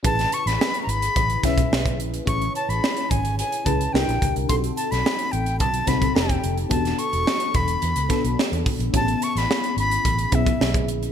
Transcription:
<<
  \new Staff \with { instrumentName = "Flute" } { \time 4/4 \key a \major \tempo 4 = 108 a''8 cis'''16 b''8~ b''32 bes''32 b''4 e''4 r8 | cis'''8 a''16 b''8. gis''8 gis''8 a''8 g''8. r16 | c'''8 a''16 b''8. g''8 a''8 b''8 g''8. r16 | a''8 cis'''4 b''4. r4 |
a''8 cis'''16 b''8. b''4 e''4 r8 | }
  \new Staff \with { instrumentName = "FM electric piano" } { \time 4/4 \key a \major <cis' e' gis' b'>4~ <cis' e' gis' b'>16 r4 r16 <cis' e' gis' b'>4 r8 | <cis' e' gis' cis''>4~ <cis' e' gis' cis''>16 r4 r16 <cis' e' gis' b'>8 <d' e' g' bes'>4 | <c' dis' fis' a'>4~ <c' dis' fis' a'>16 r4 r16 <c' dis' fis' c''>8 <c' ees' g' a'>4 | <b d' fis' a'>4~ <b d' fis' a'>16 r4 r16 <b d' fis' a'>4 r8 |
<b cis' e' g' gis'>4~ <b cis' e' g' gis'>16 r4 r16 <b cis' e' gis'>4 r8 | }
  \new Staff \with { instrumentName = "Fingered electric bass" } { \clef bass \time 4/4 \key a \major a,,8 r16 a,,16 r8 gis,,8 a,,8 b,,8 b,,8 bes,,8 | a,,8 r16 a,,16 r8 gis,,8. r16 cis,8 c,16 bes,,16 cis,16 c,16 | b,,8 r16 b,,16 r8 a,,8 b,,8 c,8 f,,8 f,,8 | e,,8 r16 e,,16 r8 e,,8 e,16 cis,16 r16 b,,16 r16 e,16 r16 bes,,16 |
a,,8 r16 a,,16 r8 gis,,8 a,,8 b,,8 b,,8 bes,,8 | }
  \new DrumStaff \with { instrumentName = "Drums" } \drummode { \time 4/4 <hh bd>16 <hh sn>16 hh16 <hh sn>16 sn16 hh16 hh16 hh16 <hh bd>16 hh16 <hh bd sn>16 <hh bd>16 sn16 <hh bd>16 hh16 hh16 | <hh bd>16 hh16 hh16 hh16 sn16 hh16 <hh bd>16 hh16 hh16 hh16 <hh bd>16 hh16 sn16 hh16 <hh bd>16 hh16 | <hh bd>16 hh16 hh16 <hh sn>16 sn16 hh16 hh16 hh16 <hh bd>16 hh16 <hh bd sn>16 <hh bd>16 sn16 <hh bd>16 hh16 hh16 | <hh bd>16 <hh sn>16 hh16 hh16 sn16 hh16 <hh bd>16 hh16 hh16 hh16 <hh bd sn>16 hh16 sn16 hh16 <hho bd>16 hh16 |
<hh bd>16 hh16 hh16 <hh sn>16 sn16 hh16 hh16 hh16 <hh bd>16 hh16 <hh bd>16 <hh bd>16 sn16 <hh bd>16 hh16 hh16 | }
>>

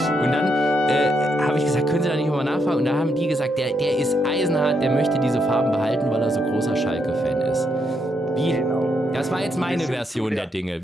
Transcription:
<<
  \new Staff \with { instrumentName = "Flugelhorn" } { \time 3/4 \key g \major \tempo 4 = 55 fis''2 r4 | g''2 g''4 | fis''4 fis''2 | }
  \new Staff \with { instrumentName = "French horn section" } { \time 3/4 \key g \major a'4 a'4 b'8 c''8 | b'8. d''16 e''4 d''4 | c''4 a'4. r8 | }
  \new Staff \with { instrumentName = "Trombone section" } { \time 3/4 \key g \major d'2~ d'8 r8 | b2 b4 | c'4 c'2 | }
  \new Staff \with { instrumentName = "Euphonium" } { \clef bass \time 3/4 \key g \major d2~ d8 r8 | d2 d4 | c4 c2 | }
  \new Staff \with { instrumentName = "Tuba" } { \clef bass \time 3/4 \key g \major d,2~ d,8 r8 | g,,2 b,,4 | a,,2. | }
>>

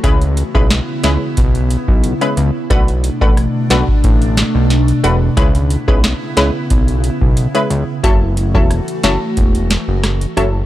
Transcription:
<<
  \new Staff \with { instrumentName = "Synth stab" } { \time 4/4 \key cis \phrygian \tempo 4 = 90 <gis cis' e' b'>16 r8 <gis cis' e' b'>16 r8 <gis cis' e' b'>16 r4. <gis cis' e' b'>16 r8 | <a d' fis' b'>16 r8 <a d' fis' b'>16 r8 <a d' fis' b'>16 r4. r16 <a d' fis' b'>16 r16 | <gis cis' e' b'>16 r8 <gis cis' e' b'>16 r8 <gis cis' e' b'>16 r4. <gis cis' e' b'>16 r8 | <fis cis' e' a'>16 r8 <fis cis' e' a'>16 r8 <fis cis' e' a'>16 r4. r16 <fis cis' e' a'>16 r16 | }
  \new Staff \with { instrumentName = "Ambient pad" } { \time 4/4 \key cis \phrygian <cis b e'>1 | <b, a d'>1 | <cis b e'>1 | <e a fis'>1 | }
  \new Staff \with { instrumentName = "Analog synth bass" } { \clef bass \time 4/4 \key cis \phrygian cis,8. b,,8 r16 cis,16 r16 b,,8. b,,8 r16 cis,16 r16 | b,,8. a,,8 r16 b,,16 r16 a,,8. b,,8. e,,8 | cis,8. b,,8 r16 cis,16 r16 b,,8. b,,8 r16 cis,16 r16 | fis,,8. e,,8 r16 fis,,16 r16 e,,8. fis,,8. fis,,8 | }
  \new DrumStaff \with { instrumentName = "Drums" } \drummode { \time 4/4 <hh bd>16 hh16 hh16 bd16 <hh ss sn>8 <hh sn>8 <hh bd>16 hh16 hh16 bd16 hh16 hh16 hh8 | <hh bd>16 hh16 hh16 bd16 <hh ss>8 <hh sn>16 bd16 <hh bd>16 hh16 <hh sn>8 <hh sn>16 hh16 hh8 | <hh bd>16 hh16 hh16 bd16 <hh ss sn>8 <hh sn>8 <hh bd>16 hh16 hh16 bd16 hh16 hh16 hh8 | <hh bd>8 hh16 bd16 <hh ss>16 hh16 <hh sn>8 <hh bd>16 hh16 <hh sn>8 <hh ss sn>16 hh16 hh8 | }
>>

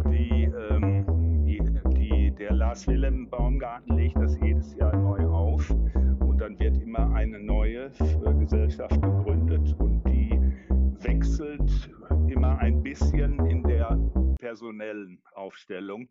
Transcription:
\new Staff \with { instrumentName = "Analog synth bass" } { \clef bass \time 4/4 \key g \major \tempo 4 = 117 d,8 d,8 r16 d,16 g,8 e,8 d,8 a,,8 c,8 | c,8 r16 c,8 r16 a,,8. r16 g,,8 r8 dis,8 | d,8 d,8 r16 d,16 g,8 e,8 d,8 a,,8 c,8 | c,8 r16 c,8 r16 a,,8. r16 g,,8 r8 dis,8 |
d,8 d,8 r16 d,16 g,8 e,8 d,8 a,,8 c,8 | c,8 r16 c,8 r16 a,,8. r16 g,,8 r8 dis,8 | d,8 d,8 r16 d,16 g,,8 e,8 d,8 a,,8 c,8 | }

